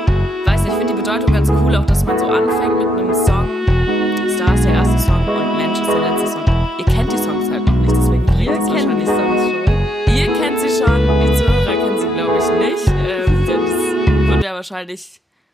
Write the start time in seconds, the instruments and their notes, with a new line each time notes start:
0.07 slap bass F#1, alto saxophone F#4
0.47 slap bass F#1, alto saxophone E4
0.67 tine electric piano A3 B3 E4 G#4
1.27 slap bass C#2
1.47 tine electric piano A3 B3 E4 G#4
1.88 slap bass F#1
2.06 tine electric piano A3 B3 E4 F#4
2.27 tine electric piano A3 B3 E4 A4
2.47 tine electric piano A3 B3 E4 G#4
3.07 tine electric piano A3 B3 E4 G#4
3.27 slap bass E1, alto saxophone F#4
3.67 slap bass E1
3.87 tine electric piano G#3 B3 D#4 F#4
4.47 slap bass B1, alto saxophone G#4
4.67 tine electric piano G#3 B3 D#4 F#4
4.87 alto saxophone E4
5.07 slap bass E1
5.27 tine electric piano G#3 B3 F#4 D#5
5.87 tine electric piano G#3 B3 F#4 D#5
6.47 slap bass E1, alto saxophone E4
6.87 slap bass E1, alto saxophone F#4
7.07 tine electric piano G#3 B3 D#4 F#4
7.67 slap bass B1
7.87 tine electric piano G#3 B3 D#4 F#4
8.27 slap bass E1
8.46 tine electric piano G#3 B3 D#4 F#4
8.80 alto saxophone G#4
8.88 alto saxophone F#4
9.07 tine electric piano G#3 B3 D#4 F#4
9.67 slap bass F#1, alto saxophone G#4
10.07 slap bass F#1
10.27 tine electric piano A3 B3 E4 A4
10.41 alto saxophone B4
10.48 alto saxophone A4
10.87 slap bass C#2, alto saxophone B4
11.07 tine electric piano A3 B3 E4 G#4
11.47 slap bass F#1
11.66 tine electric piano A3 B3 E4 G#4
12.01 alto saxophone A4
12.08 alto saxophone G#4
12.27 tine electric piano A3 B3 E4 G#4
12.87 slap bass F#1, alto saxophone F#4
13.27 slap bass F#1
13.47 tine electric piano A3 B3 E4 G#4
14.07 slap bass C#2
14.27 tine electric piano A3 B3 E4 G#4